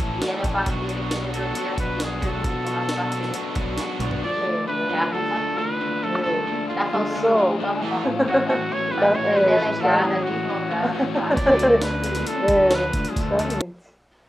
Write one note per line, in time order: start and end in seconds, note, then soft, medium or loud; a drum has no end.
0.00 0.20 A1 medium
0.00 0.45 A2 medium
0.00 0.19 E3 medium
0.00 0.21 A3 medium
0.00 0.22 C#4 medium
0.00 0.23 A4 medium
0.20 0.64 E3 medium
0.20 0.48 A3 medium
0.20 0.45 C#4 medium
0.20 0.44 A4 medium
0.20 snare loud
0.20 closed hi-hat medium
0.43 0.64 A#1 medium
0.43 0.66 C#4 medium
0.43 0.68 A4 medium
0.43 kick medium
0.43 closed hi-hat medium
0.48 0.67 A3 medium
0.65 1.52 B1 medium
0.65 1.09 B2 medium
0.65 1.09 F#3 medium
0.65 0.91 B3 medium
0.65 0.89 D4 medium
0.65 0.88 F#4 medium
0.65 kick medium
0.65 closed hi-hat medium
0.88 1.10 B3 soft
0.88 1.11 D4 medium
0.88 1.12 F#4 medium
0.88 closed hi-hat medium
1.10 1.77 B2 medium
1.10 1.52 F#3 medium
1.10 1.36 B3 medium
1.10 1.35 D4 medium
1.10 1.33 F#4 medium
1.10 snare medium
1.10 closed hi-hat medium
1.33 1.53 B3 soft
1.33 1.54 D4 medium
1.33 1.55 F#4 medium
1.33 1.76 A4 medium
1.33 closed hi-hat medium
1.52 1.77 F#3 medium
1.52 1.76 B3 medium
1.52 1.76 D4 medium
1.52 1.74 F#4 medium
1.52 closed hi-hat medium
1.75 2.20 B1 medium
1.75 2.23 B2 medium
1.75 1.97 F#3 medium
1.75 1.98 B3 medium
1.75 2.00 D4 medium
1.75 1.99 F#4 medium
1.75 kick medium
1.75 closed hi-hat medium
1.79 2.04 B4 medium
1.98 2.41 F#3 medium
1.98 2.23 B3 medium
1.98 2.23 D4 medium
1.98 2.20 F#4 medium
1.98 snare medium
1.98 closed hi-hat medium
2.03 2.29 G#4 medium
2.21 2.43 B1 medium
2.21 2.42 B3 medium
2.21 2.43 D4 medium
2.21 2.44 F#4 medium
2.21 kick medium
2.21 closed hi-hat medium
2.28 3.81 A4 medium
2.41 2.88 B2 medium
2.41 3.30 B2 medium
2.41 2.87 F#3 medium
2.41 2.66 B3 medium
2.41 2.65 D4 medium
2.41 2.63 F#4 medium
2.41 kick medium
2.41 closed hi-hat medium
2.64 2.89 B3 soft
2.64 2.89 D4 soft
2.64 2.90 F#4 medium
2.64 closed hi-hat soft
2.89 3.34 B2 medium
2.89 3.32 F#3 medium
2.89 3.14 B3 medium
2.89 3.12 D4 medium
2.89 3.10 F#4 medium
2.89 snare medium
2.89 closed hi-hat medium
3.11 3.33 B3 soft
3.11 3.34 D4 medium
3.11 3.35 F#4 medium
3.11 closed hi-hat medium
3.23 snare soft
3.33 3.57 F#3 medium
3.33 3.55 B3 medium
3.33 3.54 D4 medium
3.33 3.54 F#4 medium
3.33 closed hi-hat medium
3.55 3.77 B1 medium
3.55 4.02 B2 medium
3.55 3.77 F#3 medium
3.55 3.78 B3 medium
3.55 3.79 D4 medium
3.55 3.80 F#4 medium
3.55 kick medium
3.55 closed hi-hat medium
3.78 4.22 F#3 medium
3.78 4.01 B3 medium
3.78 3.99 D4 medium
3.78 snare medium
3.78 closed hi-hat medium
3.82 3.98 F#4 medium
3.99 4.21 B1 medium
3.99 4.22 B3 soft
3.99 4.22 D4 medium
3.99 4.21 F#4 medium
3.99 closed hi-hat medium
3.99 mid tom medium
4.11 floor tom medium
4.22 4.43 D3 medium
4.22 5.35 F3 medium
4.22 4.44 A3 medium
4.22 4.45 D4 medium
4.22 4.65 D5 medium
4.45 4.65 D3 medium
4.45 4.66 A3 medium
4.68 4.88 D3 medium
4.68 4.88 A3 medium
4.68 5.10 D4 medium
4.68 5.14 B4 medium
4.89 5.10 D3 medium
4.89 5.10 A3 medium
4.89 5.55 F4 medium
5.11 5.34 D3 medium
5.11 5.34 A3 medium
5.11 5.78 D4 medium
5.11 5.59 A4 medium
5.36 5.56 D3 medium
5.36 5.56 A3 medium
5.56 5.78 D3 medium
5.56 5.78 A3 medium
5.56 6.68 F4 medium
5.56 6.05 B4 medium
5.79 6.00 D3 medium
5.79 6.00 A3 medium
5.79 6.45 D4 medium
6.02 6.23 D3 medium
6.02 7.14 F3 medium
6.02 6.23 A3 medium
6.02 6.21 A4 medium
6.22 6.45 D3 medium
6.22 6.64 A4 medium
6.26 6.45 A3 medium
6.46 6.67 D3 medium
6.46 6.67 A3 medium
6.46 6.90 D4 medium
6.68 6.90 D3 medium
6.68 6.90 A3 medium
6.68 7.54 F4 medium
6.68 7.34 F4 medium
6.91 7.12 D3 medium
6.91 7.12 A3 medium
6.91 7.57 D4 medium
7.15 7.35 D3 medium
7.15 7.34 A3 medium
7.35 7.57 D3 medium
7.35 7.57 A3 medium
7.35 7.80 F4 medium
7.58 7.79 D3 medium
7.58 7.80 A3 medium
7.58 7.80 D4 medium
7.82 8.02 A2 medium
7.82 8.03 E3 medium
7.82 8.03 A3 medium
8.03 8.23 A2 medium
8.03 8.23 E3 medium
8.03 8.93 A3 medium
8.25 8.47 A2 medium
8.25 8.47 E3 medium
8.25 8.69 C#4 medium
8.25 8.47 F#4 medium
8.48 8.69 A2 medium
8.48 8.69 E3 medium
8.48 9.15 F#4 medium
8.48 8.74 F#4 medium
8.70 8.91 A2 medium
8.70 8.91 E3 medium
8.70 9.36 C#4 medium
8.70 8.93 C#5 loud
8.91 9.13 A2 medium
8.91 9.13 E3 medium
8.91 9.82 A3 medium
8.91 9.16 B4 medium
9.15 9.35 A2 medium
9.15 9.35 E3 medium
9.15 10.25 F#4 medium
9.15 9.37 C#5 medium
9.36 9.57 A2 medium
9.36 9.57 E3 medium
9.36 10.03 C#4 medium
9.36 9.82 B4 medium
9.59 9.78 A2 medium
9.59 9.79 E3 medium
9.80 10.01 A2 medium
9.80 10.01 E3 medium
9.80 10.70 A3 medium
9.80 10.04 A4 medium
10.03 10.24 A2 medium
10.03 10.24 E3 medium
10.03 10.47 C#4 medium
10.03 10.24 G#4 medium
10.23 10.46 A2 medium
10.23 10.92 F#4 medium
10.23 10.91 F#4 medium
10.27 10.47 E3 medium
10.48 10.69 A2 medium
10.48 10.69 E3 medium
10.48 11.15 C#4 medium
10.71 10.91 A2 medium
10.71 10.91 E3 medium
10.71 11.60 A3 medium
10.92 11.14 A2 medium
10.92 11.14 E3 medium
10.92 11.37 F#4 medium
11.15 11.35 A2 medium
11.15 11.36 E3 medium
11.15 11.38 C#4 medium
11.36 12.23 D2 medium
11.36 11.59 D3 medium
11.36 12.50 F3 medium
11.36 11.59 A3 medium
11.36 11.59 D4 medium
11.36 11.79 D5 medium
11.36 kick loud
11.36 closed hi-hat medium
11.59 11.81 D3 medium
11.59 11.81 A3 medium
11.59 closed hi-hat medium
11.81 12.03 D3 medium
11.81 12.03 A3 medium
11.81 12.26 D4 medium
11.81 12.29 B4 medium
11.81 snare loud
11.81 closed hi-hat medium
12.04 12.26 D3 medium
12.04 12.26 A3 medium
12.04 12.71 F4 medium
12.04 closed hi-hat medium
12.15 snare soft
12.15 closed hi-hat medium
12.27 12.48 D3 medium
12.27 12.48 A3 medium
12.27 12.94 D4 medium
12.27 12.76 A4 medium
12.27 closed hi-hat medium
12.48 12.91 D2 medium
12.48 12.70 D3 medium
12.48 12.70 A3 medium
12.48 kick medium
12.48 closed hi-hat medium
12.71 12.93 D3 medium
12.71 12.93 A3 medium
12.71 13.62 F4 medium
12.71 snare loud
12.71 closed hi-hat medium
12.75 13.11 B4 medium
12.93 13.04 D2 medium
12.93 13.15 D3 medium
12.93 13.15 A3 medium
12.93 13.61 D4 medium
12.93 kick medium
12.93 closed hi-hat medium
13.05 closed hi-hat medium
13.09 13.22 G#4 medium
13.16 13.37 D2 medium
13.16 13.37 D3 medium
13.16 13.62 F3 medium
13.16 13.37 A3 medium
13.16 kick medium
13.16 closed hi-hat medium
13.21 13.62 A4 medium
13.39 13.60 D2 loud
13.39 13.59 D3 medium
13.39 13.59 A3 medium
13.39 closed hi-hat medium
13.50 closed hi-hat medium